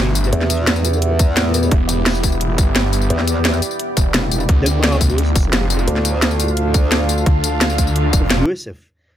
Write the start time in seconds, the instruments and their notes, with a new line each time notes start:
Already playing: detuned saw bass G1, ambient pad B3 E4 G4 E5
0.15 open hi-hat, tambourine
0.24 tambourine
0.33 wobble bass E2, closed hi-hat
0.41 snare
0.50 closed hi-hat, tambourine
0.67 snare, closed hi-hat
0.76 tambourine
0.85 open hi-hat, tambourine
0.93 tambourine
1.02 closed hi-hat
1.19 kick, closed hi-hat, tambourine
1.37 snare, closed hi-hat
1.54 open hi-hat, tambourine
1.63 tambourine
1.71 detuned saw bass E1, ambient pad D5, kick, closed hi-hat
1.89 closed hi-hat, tambourine
2.06 snare, closed hi-hat
2.15 tambourine
2.23 kick, open hi-hat, tambourine
2.32 tambourine
2.41 closed hi-hat
2.58 detuned saw bass G1, kick, closed hi-hat, tambourine
2.76 snare, closed hi-hat
2.93 open hi-hat, tambourine
3.01 tambourine
3.10 wobble bass E2, closed hi-hat
3.19 snare
3.27 closed hi-hat, tambourine
3.45 snare, closed hi-hat
3.53 tambourine
3.62 open hi-hat, tambourine
3.71 tambourine
3.79 closed hi-hat
3.97 detuned saw bass E1, kick, closed hi-hat, tambourine
4.14 wobble bass E1, snare, closed hi-hat
4.31 wobble bass E1, open hi-hat, tambourine
4.40 tambourine
4.49 detuned saw bass D2, ambient pad D4 F4 A4 F5, kick, closed hi-hat
4.66 closed hi-hat, tambourine
4.83 snare, closed hi-hat
4.92 tambourine
5.01 kick, open hi-hat, tambourine
5.09 tambourine
5.18 closed hi-hat
5.35 detuned saw bass F1, kick, closed hi-hat, tambourine
5.53 snare, closed hi-hat
5.70 open hi-hat, tambourine
5.79 tambourine
5.88 wobble bass D2, closed hi-hat
5.96 snare
6.05 closed hi-hat, tambourine
6.22 snare, closed hi-hat
6.31 tambourine
6.40 open hi-hat, tambourine
6.48 tambourine
6.57 closed hi-hat
6.74 kick, closed hi-hat, tambourine
6.92 snare, closed hi-hat
7.09 open hi-hat, tambourine
7.18 tambourine
7.26 detuned saw bass D2, kick, closed hi-hat
7.44 closed hi-hat, tambourine
7.61 snare, closed hi-hat
7.70 tambourine
7.78 kick, open hi-hat, tambourine
7.87 tambourine
7.96 closed hi-hat
8.13 detuned saw bass F1, kick, closed hi-hat, tambourine
8.30 snare, closed hi-hat